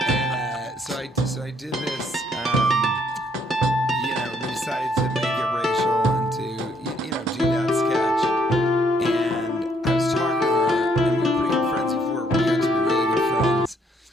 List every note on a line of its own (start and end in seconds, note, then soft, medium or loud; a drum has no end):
0.00 0.20 F5 medium
0.00 0.84 G5 medium
0.09 1.06 A5 medium
0.09 riq medium
0.09 darbuka dum medium
0.09 frame drum medium
0.23 darbuka ka soft
0.37 darbuka ka soft
0.51 riq soft
0.64 riq soft
0.90 riq soft
0.90 darbuka tek medium
0.90 frame drum medium
1.17 riq medium
1.17 frame drum medium
1.17 darbuka dum medium
1.32 darbuka ka soft
1.72 1.86 C6 medium
1.72 riq soft
1.72 darbuka tek medium
1.72 frame drum medium
1.87 2.32 C6 medium
1.99 riq soft
1.99 darbuka tek medium
1.99 frame drum medium
2.14 2.70 A#5 medium
2.32 2.56 C6 medium
2.45 3.10 D6 medium
2.54 3.26 C6 medium
2.54 riq medium
2.54 darbuka dum medium
2.54 frame drum medium
2.68 2.90 A#5 medium
2.68 darbuka ka soft
2.81 3.50 A5 medium
2.81 darbuka ka soft
2.95 riq soft
3.08 riq soft
3.34 riq soft
3.34 darbuka tek medium
3.34 frame drum medium
3.50 3.95 A5 medium
3.61 riq medium
3.61 darbuka dum medium
3.61 frame drum medium
3.76 darbuka ka soft
3.89 4.10 A#5 medium
4.04 4.11 A5 medium
4.11 4.17 A5 soft
4.16 4.25 A5 medium
4.16 riq soft
4.16 darbuka tek medium
4.16 frame drum medium
4.25 4.33 A5 soft
4.33 4.40 A5 soft
4.41 4.48 A5 soft
4.41 riq medium
4.41 darbuka tek medium
4.41 frame drum medium
4.48 4.56 A5 soft
4.56 4.62 A5 soft
4.62 4.71 A5 medium
4.71 5.49 A5 medium
4.97 riq medium
4.97 darbuka dum medium
4.97 frame drum medium
5.10 riq soft
5.10 darbuka ka soft
5.16 6.14 D5 medium
5.23 6.15 E5 medium
5.23 riq soft
5.23 darbuka ka soft
5.37 riq soft
5.37 darbuka ka soft
5.51 darbuka ka soft
5.64 7.13 A4 medium
5.78 riq soft
5.78 darbuka tek medium
5.78 frame drum medium
6.05 riq medium
6.05 frame drum medium
6.05 darbuka dum medium
6.19 darbuka ka soft
6.58 riq medium
6.58 darbuka tek medium
6.58 frame drum medium
6.86 riq medium
6.86 darbuka tek soft
6.86 frame drum medium
6.99 riq medium
6.99 darbuka ka medium
7.12 riq medium
7.12 darbuka tek medium
7.27 riq medium
7.27 darbuka ka medium
7.40 8.58 E4 medium
7.40 7.69 E4 medium
7.40 frame drum medium
7.40 darbuka dum medium
7.68 7.98 G4 medium
7.68 8.23 G4 medium
7.95 9.12 A4 medium
7.95 8.26 A4 medium
7.95 darbuka ka soft
8.23 9.49 G4 medium
8.23 8.50 G4 medium
8.23 darbuka tek medium
8.23 frame drum medium
8.50 9.06 F4 medium
8.50 9.11 F4 medium
8.50 frame drum medium
8.50 darbuka dum medium
9.05 9.32 E4 medium
9.05 9.86 E4 medium
9.05 darbuka tek medium
9.05 frame drum medium
9.31 9.40 F4 medium
9.31 darbuka tek medium
9.31 frame drum medium
9.39 9.50 E4 medium
9.49 9.58 D4 medium
9.56 9.66 E4 medium
9.85 10.15 E4 medium
9.85 10.75 E4 medium
9.85 frame drum medium
9.85 darbuka dum medium
10.14 10.42 G4 medium
10.14 11.42 G4 medium
10.40 10.69 A4 medium
10.40 11.59 A4 medium
10.40 darbuka ka soft
10.67 10.76 F4 medium
10.67 11.04 F4 medium
10.67 darbuka tek medium
10.67 frame drum medium
10.75 10.83 E4 medium
10.81 10.94 F4 medium
10.95 11.23 E4 medium
10.95 12.34 E4 medium
10.95 frame drum medium
10.95 darbuka dum medium
11.22 11.48 D4 medium
11.22 12.74 D4 medium
11.49 11.98 C4 medium
11.49 13.12 C4 medium
11.49 darbuka tek medium
11.49 frame drum medium
11.76 darbuka tek medium
11.76 frame drum medium
11.96 12.10 D4 medium
12.30 12.43 E4 medium
12.30 frame drum medium
12.30 darbuka dum medium
12.34 12.45 E4 medium
12.39 12.53 F4 medium
12.45 12.60 E4 medium
12.45 13.50 E4 medium
12.59 12.88 G4 medium
12.59 13.16 G4 medium
12.86 13.43 A4 medium
12.86 13.65 A4 medium
12.86 darbuka ka soft
13.13 13.65 G4 medium
13.13 darbuka tek medium
13.13 frame drum medium
13.39 13.65 F4 medium
13.39 frame drum medium
13.39 darbuka dum medium
13.44 13.65 F4 medium